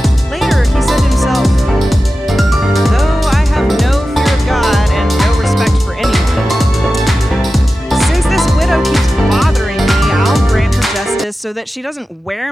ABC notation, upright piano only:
X:1
M:4/4
L:1/16
Q:"Swing 16ths" 1/4=128
K:Gdor
V:1 name="Upright piano"
z3 [C,CEBd]2 z [C,CEBd] [C,CEBe] [C,CEBd]2 [C,CEBd]4 [G,,B,GAa] z | z3 [G,,B,GAf]2 z [G,,B,GAf] [G,,B,GAg] [G,,B,GAf]2 z4 [B,GAf] [D,CFAe]- | [D,CFAe]3 [D,CFAd]2 z [D,CFAd] [D,CFAe] [D,CFAd]2 [D,CFAd]4 [CFAf] z | z3 [A,,B,GA^c]2 z [A,,B,GAc] [A,,B,GAe] [A,,B,GAc]2 [A,,B,GAc]4 [=C,CEBg] z |
z3 [C,CEBd]2 z [C,CEBd] [C,CEBe] [C,CEBd]2 [C,CEBd]4 [G,,B,GAa] z | z3 [G,,B,GAf]2 z [G,,B,GAf] [G,,B,GAg] [G,,B,GAf]2 z4 [B,GAf] [D,CFAe] |]